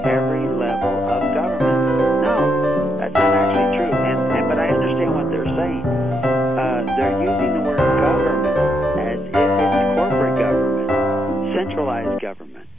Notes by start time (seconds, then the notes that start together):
0.04 C3 G4 C5 E5
0.43 G3 C4 E4
0.68 G5
0.81 G2 B4 D5 F5
1.08 F5
1.21 G3 B3 D4 E5
1.47 D5
1.60 C3 E4 G4 C5
1.87 B4
1.99 G3 C4 E4 G4 C5
2.25 D5
2.37 D3 F#4 A4 C5
2.63 D5
2.76 F#3 A3 D4
3.15 G2 G4 B4 E5
3.41 F5
3.53 G3 B3 D4 B4 D5 G5
3.78 F5
3.91 C3 G3 C4 E4 G4 C5 E5
4.17 C5
4.30 G2 A3 B3 F4 A4 B4 E5
4.55 D5
4.69 C3 E4 G4 C5
5.07 A1 A2
5.45 C2 C3
5.84 B1 B2 G4 D5
6.11 F5
6.23 C3 G4 C5 E5
6.62 G3 C4 E4
6.87 G5
7.01 G2 B4 D5 F5
7.26 F5
7.39 G3 B3 D4 E5
7.65 D5
7.78 C2 E4 G4 C5
8.06 B4
8.18 G3 C4 E4 G4 C5
8.44 D5
8.56 D2 F#4 A4 C5
8.82 D5
8.94 F#3 A3 D4
9.34 G2 B4 D5 F5
9.59 G5
9.72 G3 B3 D4 B4 D5 G5
9.97 F5
10.10 C3 G4 C5 E5
10.36 D5
10.50 G3 C4 E4 G4 C5
10.89 G2 G4 C5 E5
11.28 G3 C4 E4
11.66 G2
12.04 G3 B3 D4 G4 B4 D5